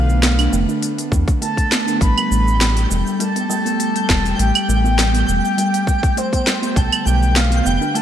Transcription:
Already playing: B1 D3 A3 B3 F5
0.10 shaker
0.23 B3, snare, open hi-hat, shaker
0.39 D4, open hi-hat, claves
0.53 F1 A3, shaker
0.69 D4, shaker
0.83 open hi-hat, shaker
0.99 open hi-hat, shaker
1.12 E2 A3, kick, shaker
1.28 kick, open hi-hat, shaker
1.42 A3 A5, open hi-hat, shaker
1.57 kick, open hi-hat, shaker
1.71 B3, snare, shaker
1.87 D4, open hi-hat, shaker
2.01 A1 G3 G5 B5, kick, open hi-hat, shaker
2.17 B3, open hi-hat, claves
2.31 A1, shaker
2.48 shaker
2.60 G3, snare, open hi-hat, shaker
2.77 open hi-hat
2.90 E1 G3, shaker
3.07 shaker
3.20 A3 A5, open hi-hat, shaker
3.36 B3, open hi-hat, shaker
3.50 G3, shaker
3.65 B3, open hi-hat, shaker
3.80 open hi-hat, shaker
3.96 open hi-hat
4.09 E1 G3, kick, snare, shaker
4.26 open hi-hat, shaker
4.39 A1 G3 G5, open hi-hat, shaker
4.55 open hi-hat, claves
4.68 A1 A3, shaker
4.84 B3, shaker
4.98 G3, snare, open hi-hat, shaker
5.14 B3, open hi-hat
5.28 E1, shaker
5.45 shaker
5.58 G3, open hi-hat, shaker
5.74 open hi-hat, shaker
5.87 G3, kick, shaker
6.03 kick, open hi-hat, shaker
6.17 A3 C5, open hi-hat, shaker
6.33 B3, kick, open hi-hat
6.47 G3, snare, shaker
6.62 B3, open hi-hat, shaker
6.76 B1 D3 B3 A5, kick, open hi-hat, shaker
6.92 open hi-hat, claves
7.06 B1 A3 G5, shaker
7.23 shaker
7.36 A3 F5, snare, open hi-hat, shaker
7.52 open hi-hat
7.65 F1 B3 G5, shaker
7.81 D4, shaker
7.95 A3 A5, open hi-hat, shaker

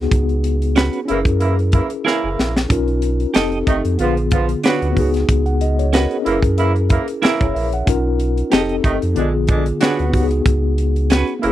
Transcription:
Already playing: B3 D#4 F#4 G#4
0.12 C#2, kick, closed hi-hat
0.29 closed hi-hat
0.44 closed hi-hat
0.62 closed hi-hat
0.76 C#4 F#4 B4, snare, closed hi-hat
0.93 closed hi-hat
1.05 C#3 E3 A#3 C#4 E4, closed hi-hat
1.10 F#1 G#4 A#4
1.25 F#2, kick, closed hi-hat
1.40 C#3 E3 A#3 E4, closed hi-hat
1.59 closed hi-hat
1.72 C#3 E3 A#3 E4, kick, closed hi-hat
1.90 closed hi-hat
2.05 C#3 E3 A#3 E4 G#4 A#4, snare
2.24 F#1
2.39 A#1, snare
2.56 snare
2.69 B1 C#4 D#4 F4 A#4, kick, closed hi-hat
2.88 closed hi-hat
3.02 closed hi-hat
3.20 closed hi-hat
3.34 F1 C4 D#4 G4 A4 D#5, snare, closed hi-hat
3.52 closed hi-hat
3.67 G1 C3 D#3 A3 D#4, kick, closed hi-hat
3.85 F2, closed hi-hat
3.98 A#1 D3 F3 B3 F4 G#4, closed hi-hat
4.17 closed hi-hat
4.31 D3 F3 B3 F4, kick, closed hi-hat
4.49 closed hi-hat
4.64 C#3 F#3 B3 D4 F#4 G#4 B4, snare, closed hi-hat
4.82 D2, closed hi-hat
4.92 B3 D#4
4.97 C#2 F#4 G#4, kick, open hi-hat
5.14 snare, closed hi-hat
5.29 C#2, kick, closed hi-hat
5.46 F#5, closed hi-hat
5.61 D#5, closed hi-hat
5.79 C#5, closed hi-hat
5.93 C#4 F#4 A#4 B4, snare, closed hi-hat
6.11 G#4, closed hi-hat
6.22 C#3 E3 A#3 C#4 E4, closed hi-hat
6.26 F#1 G#4 A#4
6.42 F#2, kick, closed hi-hat
6.58 C#3 E3 A#3 E4, closed hi-hat
6.76 closed hi-hat
6.89 C#3 E3 A#3 E4, kick, closed hi-hat
7.08 closed hi-hat
7.22 C#3 E3 A#3 E4 G#4 A#4, snare, closed hi-hat
7.41 F#1 C#5, kick, closed hi-hat
7.55 A#1 E5, open hi-hat
7.73 F#5, closed hi-hat
7.86 B1 C#4 D#4 F4 A#4, kick, closed hi-hat
8.20 closed hi-hat
8.38 closed hi-hat
8.51 F1 C4 D#4 G4 G#4 A4 D#5, snare, closed hi-hat
8.60 A4
8.69 closed hi-hat
8.84 G1 C3 D#3 A3 D#4, kick, closed hi-hat
9.02 F2, closed hi-hat
9.15 A#1 B2 D3 G#3 B3 D4 F4 G#4, closed hi-hat
9.47 B2 D3 G#3 D4, kick, closed hi-hat
9.66 closed hi-hat
9.81 C#3 F#3 B3 D4 F#4 G#4 B4, snare, closed hi-hat
9.99 D2, closed hi-hat
10.09 B3 D#4
10.13 C#2 F#4 G4, kick, open hi-hat
10.23 G#4
10.31 closed hi-hat
10.46 C#2, kick, closed hi-hat
10.78 closed hi-hat
10.96 closed hi-hat
11.10 C#4 F#4 B4, snare, closed hi-hat
11.28 closed hi-hat
11.39 C#3 E3 A#3 C#4 E4, closed hi-hat
11.43 F#1 E4 G#4

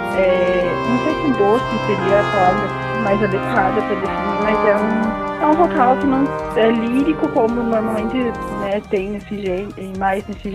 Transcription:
Already playing: A#2 G3 G4 A#4
0.29 A#2 C#5
0.62 C3 E4 C5
0.97 A#2 G4
1.31 G#2 C3 C4 C5
1.65 G2 E4
1.99 F2 F4 G#4
2.32 G#2 C4
2.66 C3 G4 C5
3.01 F4
3.34 C4 D#4 F4
3.69 G4
4.02 F3 D4 D5
4.37 G#3
4.71 G3 D4 B4
5.06 D5
5.39 G3 G4
5.74 B4
6.08 D#3 D#4 C5
6.42 G4
6.77 G2 G3 A#4 D5
7.11 D3
7.46 C3 G3 G4 A#4
7.81 A#2
8.15 G#2 F3 C4 C5
8.49 C3 D#4

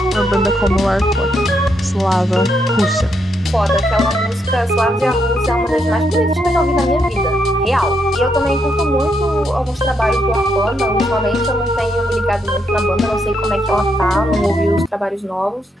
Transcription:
Already playing: B1 F#4
0.11 A1, hi-hat pedal, ride
0.15 B4
0.33 A4, ride
0.44 G#1 A#4, ride
0.66 F#4, kick, ride
0.76 A#1, snare, hi-hat pedal, ride
0.99 G#4, kick, ride
1.12 C#2 A#4, ride
1.33 G#4, snare, ride
1.45 F2 C#5, hi-hat pedal, ride
1.67 kick, ride
1.79 F#2, ride
2.00 ride
2.11 G#2, hi-hat pedal, ride
2.33 A#4, ride
2.44 A#2, ride
2.49 C5
2.67 A#4, ride
2.78 G#2 D#5, hi-hat pedal, ride
3.00 G#2, kick, ride
3.11 F#2, ride
3.33 ride
3.44 D#2, hi-hat pedal, ride
3.66 C#5, ride
3.78 C2, ride
3.83 E5
3.99 D5, snare, ride
4.11 G2, hi-hat pedal, ride
4.15 E5
4.32 ride
4.44 F2 C5, open hi-hat
4.70 G#4
4.78 closed hi-hat
4.89 G#2
5.00 C3 G#4, open hi-hat
5.11 C2 A#4, open hi-hat
5.36 G#4
5.44 F4, closed hi-hat
5.67 C2 D#4, open hi-hat
5.78 F2, open hi-hat
6.11 D#4, closed hi-hat
6.36 F4
6.45 C2, open hi-hat
6.78 snare, closed hi-hat
7.00 kick, open hi-hat
7.04 F4
7.11 A#1, open hi-hat
7.16 G4
7.45 closed hi-hat
7.66 F2, open hi-hat
7.78 F1, open hi-hat
7.82 G4
8.12 A#4, closed hi-hat
8.34 open hi-hat
8.45 D2, open hi-hat
8.49 G#4
8.79 closed hi-hat
9.00 open hi-hat
9.11 C#2, open hi-hat
9.45 closed hi-hat
9.66 open hi-hat
9.78 C2 C5, open hi-hat
10.02 G4
10.12 closed hi-hat
10.34 G4, open hi-hat
10.45 G1, open hi-hat
10.67 A#4
10.79 G4, closed hi-hat
10.89 A#1
11.00 F#1 A#4, snare, ride
11.12 G1
11.34 snare
11.44 closed hi-hat
11.66 open hi-hat
11.78 F#1, open hi-hat
12.12 closed hi-hat
12.33 open hi-hat
12.45 F1 C5, open hi-hat
12.68 G#4
12.78 closed hi-hat
12.99 snare, ride
13.04 G#4
13.11 G#1
13.34 A4
13.44 closed hi-hat
13.66 G4, open hi-hat
13.77 C2, open hi-hat
14.02 F4
14.11 closed hi-hat
14.15 D#4
14.32 snare
14.36 F4
14.43 F2, open hi-hat
14.50 E4
14.78 high tom

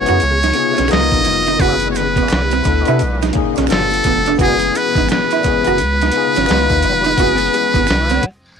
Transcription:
Already playing: E3 G#3 B3 C#4 E4 F#4 G#4 C#5
0.06 F#2 B3 C#4 E4 F#4, closed hi-hat, maracas
0.10 G#4
0.20 C#2 C#3 F4, closed hi-hat, maracas
0.43 D#4, snare, closed hi-hat, maracas
0.54 B3 D#4, muted clean electric guitar stroke, closed hi-hat
0.58 F4 G#4
0.77 B1 C#4, snare, closed hi-hat, maracas
0.88 D#3 B3 D#4 F4 A#4 D#5, finger snap, closed hi-hat, maracas
0.93 C#2 A4, snare
1.00 A#4
1.11 A#1, kick, closed hi-hat, maracas
1.24 F1, muted clean electric guitar stroke, closed hi-hat, maracas
1.46 D#4, closed hi-hat, maracas
1.59 F#1 E3 G#3 B3 C#4 E4 F#4 B4, kick, closed hi-hat, maracas
1.63 G#4
1.80 closed hi-hat, maracas
1.91 C#5, maracas
1.96 B4, muted clean electric guitar stroke, closed hi-hat
2.16 B3, kick, closed hi-hat, maracas
2.28 C2 D3 A3 E4, finger snap, closed hi-hat, maracas
2.33 snare
2.51 C4, closed hi-hat, maracas
2.63 D2 B3 D4 E4, muted clean electric guitar stroke, kick, closed hi-hat, maracas
2.68 A4
2.85 B3 D4 E4, closed hi-hat, maracas
2.89 C3 A4
2.99 B1 A#2 C#3 G#3 D#4, closed hi-hat, maracas
3.22 D#4, snare, closed hi-hat, maracas
3.33 A#3 C#4 D#4, muted clean electric guitar stroke, kick, closed hi-hat
3.38 G#4
3.56 B1 C#4, snare, closed hi-hat, maracas
3.67 F3 A3 B3 D4 F4 G4, finger snap, closed hi-hat, maracas
3.72 G1 A4, muted clean electric guitar stroke, snare
3.90 closed hi-hat, maracas
4.03 F1 B3, kick, closed hi-hat, maracas
4.26 D4, closed hi-hat, maracas
4.38 F#1 E3 G#3 B3 C#4 E4 F#4, kick, closed hi-hat, maracas
4.42 G#4
4.59 closed hi-hat, maracas
4.74 B4, muted clean electric guitar stroke, closed hi-hat, maracas
4.95 G#1 D#4, kick, closed hi-hat, maracas
5.09 B4, finger snap, snare, closed hi-hat, maracas
5.31 E4, closed hi-hat, maracas
5.43 F#1 B3 C#4 E4, muted clean electric guitar stroke, kick, closed hi-hat, maracas
5.48 G#4
5.64 F#1 B3 C#4 E4 F#4, closed hi-hat, maracas
5.69 A#4
5.78 C#2 C#3 G#3 F4, closed hi-hat, maracas
6.01 D#4, snare, closed hi-hat, maracas
6.11 B3 D#4, closed hi-hat
6.16 F4 G#4, muted clean electric guitar stroke
6.35 G#1 C#4, snare, closed hi-hat, maracas
6.46 D#3 G#3 B3 D#4, finger snap, closed hi-hat, maracas
6.50 C#2 B3 F4 B4, snare
6.69 D#2, kick, closed hi-hat, maracas
6.82 F1, muted clean electric guitar stroke, closed hi-hat, maracas
7.04 D#4, closed hi-hat, maracas
7.17 F#1 E3 G#3 B3 C#4 E4 F#4, kick, closed hi-hat, maracas
7.22 G#4
7.38 closed hi-hat, maracas
7.53 muted clean electric guitar stroke, closed hi-hat, maracas
7.74 G#1 B3, kick, closed hi-hat, maracas
7.87 C2 D3 A3 E4, finger snap, snare, closed hi-hat, maracas
8.10 C4, closed hi-hat, maracas
8.21 B3 D4, kick, closed hi-hat

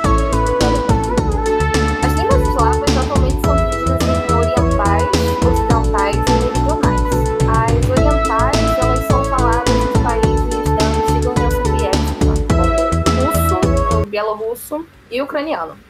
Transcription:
0.04 A1 C#4 E4 A4 C#5, kick, closed hi-hat
0.18 closed hi-hat
0.32 A1 C#4 E4 A4 B4, closed hi-hat
0.47 closed hi-hat
0.61 A1 C#4 E4 A4, snare, closed hi-hat
0.75 closed hi-hat
0.89 A1 C#4 E4 A4, kick, closed hi-hat
1.04 closed hi-hat
1.09 B4
1.17 D2 D4 F#4 A4, kick, closed hi-hat
1.28 G#4, closed hi-hat
1.37 A4
1.46 D4 F#4 A4, closed hi-hat
1.60 D2, closed hi-hat
1.74 D2 D4 F#4 A4, snare, closed hi-hat
1.88 closed hi-hat
2.02 D2 D4 F#4 A4, closed hi-hat
2.17 closed hi-hat
2.31 D2 D4 F#4 A4 B4, kick, closed hi-hat
2.45 closed hi-hat
2.59 D2 D4 F#4 A4, closed hi-hat
2.73 closed hi-hat
2.87 D2 D4 F#4 A4, snare, closed hi-hat
3.02 closed hi-hat
3.15 D2 D4 F#4 A4, kick, closed hi-hat
3.30 closed hi-hat
3.43 E2 E4 G#4 B4 E5, kick, closed hi-hat
3.58 closed hi-hat
3.72 E4 G#4 B4, closed hi-hat
3.86 E2, closed hi-hat
4.00 E2 E4 G#4 B4 E5, snare, closed hi-hat
4.15 closed hi-hat
4.29 E2 E4 G#4 B4, closed hi-hat
4.43 closed hi-hat
4.57 E2 E4 G#4 B4 C#5, kick, closed hi-hat
4.71 closed hi-hat
4.85 E2 E4 G#4 B4, closed hi-hat
4.99 closed hi-hat
5.13 E2 E4 G#4 B4, snare, closed hi-hat
5.28 closed hi-hat
5.42 E2 E4 G#4 A4 B4, kick, closed hi-hat
5.56 closed hi-hat
5.70 B1 D4 F#4 B4, kick, closed hi-hat
5.84 closed hi-hat
5.98 D4 F#4 A4 B4, closed hi-hat
6.13 B1, closed hi-hat
6.26 B1 D4 F#4 B4, snare, closed hi-hat
6.41 closed hi-hat
6.55 B1 D4 F#4 B4, closed hi-hat
6.69 closed hi-hat
6.83 B1 D4 F#4 B4, kick, closed hi-hat, high tom
6.98 closed hi-hat
7.05 B4
7.11 B1 D4 F#4 A4 B4, closed hi-hat, mid tom
7.26 closed hi-hat
7.40 B1 D4 F#4 B4, closed hi-hat, mid tom
7.54 closed hi-hat, mid tom
7.68 B1 D4 F#4 B4, closed hi-hat, floor tom
7.83 closed hi-hat, floor tom
7.96 A1 C#4 E4 A4 E5, kick, closed hi-hat
8.11 closed hi-hat
8.25 C#4 E4 A4, closed hi-hat
8.39 A1, closed hi-hat
8.53 A1 C#4 E4 A4 E5, snare, closed hi-hat
8.67 closed hi-hat
8.81 A1 C#4 E4 A4, closed hi-hat
8.96 closed hi-hat
9.10 A1 C#4 E4 A4 C#5, kick, closed hi-hat
9.24 closed hi-hat
9.38 A1 C#4 E4 A4 B4, closed hi-hat
9.53 closed hi-hat
9.66 A1 C#4 E4 A4, snare, closed hi-hat
9.81 closed hi-hat
9.94 A1 C#4 E4 A4, kick, closed hi-hat
10.09 closed hi-hat
10.23 D2 D4 F#4 A4, kick, closed hi-hat
10.37 closed hi-hat
10.51 D4 F#4 A4, closed hi-hat
10.66 D2, closed hi-hat
10.80 D2 D4 F#4 A4, snare, closed hi-hat
10.94 closed hi-hat
11.08 D2 D4 F#4 A4, closed hi-hat
11.22 closed hi-hat
11.36 D2 D4 F#4 A4 B4, kick, closed hi-hat
11.51 closed hi-hat
11.65 D2 D4 F#4 G#4 A4, closed hi-hat
11.79 closed hi-hat
11.93 D2 D4 F#4 A4, snare, closed hi-hat
12.08 closed hi-hat
12.21 D2 D4 F#4 A4, kick, closed hi-hat
12.36 closed hi-hat
12.49 E2 E4 G#4 B4 E5, kick, closed hi-hat
12.64 closed hi-hat
12.78 E4 G#4 B4, closed hi-hat
12.92 E2, closed hi-hat
13.06 E2 E4 G#4 B4 E5, snare, closed hi-hat
13.20 closed hi-hat
13.34 E2 E4 G#4 D5, closed hi-hat
13.49 closed hi-hat
13.63 E2 E4 G#4 B4 C#5, kick, closed hi-hat
13.77 closed hi-hat
13.91 E2 E4 G#4 B4, closed hi-hat

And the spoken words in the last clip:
Então vale a conferida aí. As línguas eslavas atualmente são divididas em orientais, ocidentais e meridionais. As orientais, elas são faladas nos países da antiga União Soviética, como o russo, o bielorrusso e o ucraniano.